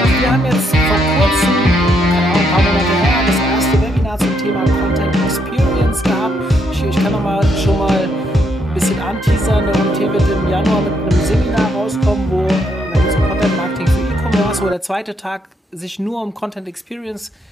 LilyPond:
<<
  \new Staff \with { instrumentName = "Tonewheel organ" } { \time 4/4 \key c \minor \tempo 4 = 130 <g c' ees'>1~ | <g c' ees'>1 | r4 c''4 bes'8 c''8 bes'8 g'8 | f'8 g'8 fis'8 f'8 ees'8 c'8 <ees g>4~ |
<ees g>2 r4 \tuplet 3/2 { c''8 bes'8 c''8 } | \tuplet 3/2 { bes'8 g'8 bes'8 g'8 fis'8 f'8 g'8 f'8 c'8~ } c'8 r8 | r2. <d'' ees''>4 | c''8 ees''8 c''8 bes'8 g'8 bes'8 g'8 f'8 | }
  \new Staff \with { instrumentName = "Tonewheel organ" } { \clef bass \time 4/4 \key c \minor r1 | r1 | r4. <ees g c'>4. <ees g c'>8 r8 | <ees g c'>8 r2. r8 |
r4. <ees g c'>8 r2 | <ees g c'>8 <ees g c'>2.~ <ees g c'>8~ | <ees g c'>8 <ees g c'>8 r2. | <ees g c'>4. r2 r8 | }
  \new Staff \with { instrumentName = "Distorted electric guitar" } { \clef bass \time 4/4 \key c \minor c8 c8 r8 ees4 g4 f8~ | f4 ees8 f4 c4. | r1 | r1 |
r1 | r1 | r1 | r1 | }
  \new Staff \with { instrumentName = "Picked electric bass" } { \clef bass \time 4/4 \key c \minor c,8 c,8 r8 ees,4 g,4 f,8~ | f,4 ees,8 f,4 c,4. | c,8 r8 c8. c8. ees,8 r16 c,8 r16 | c,8 r8 c8. c8. ees,8 r16 c,8 r16 |
c,8 r8 c8. c8. ees,8 r16 c,8 r16 | c,8 r8 c8. c8. ees,8 d,8 c,8 | c,8 r8 c8. c8. ees,8 r16 c,8 r16 | c,8 r8 c8. c8. ees,8 r16 c,8 r16 | }
  \new DrumStaff \with { instrumentName = "Drums" } \drummode { \time 4/4 <cymc bd>4 <cymc sn>8 bd8 cymc8 bd8 <cymc sn>8 bd8 | <cymc bd>4 <cymc sn>8 bd8 cymc8 bd8 <cymc sn>4 | <hho bd>8 bd8 <hho sn>4 <hho bd>4 <hho sn>4 | <hho bd>8 bd8 <hho sn>4 <hho bd>4 <hho sn>4 |
<cymc bd>8 bd8 <hho sn>4 <hho bd>4 <hho sn>4 | <hho bd>8 bd8 <hho sn>4 <hho bd>4 <hho sn>4 | <cymc bd>8 bd8 <hho sn>4 <hho bd>4 <hho sn>4 | <hho bd>8 bd8 <hho sn>4 <hho bd>4 <hho sn>4 | }
>>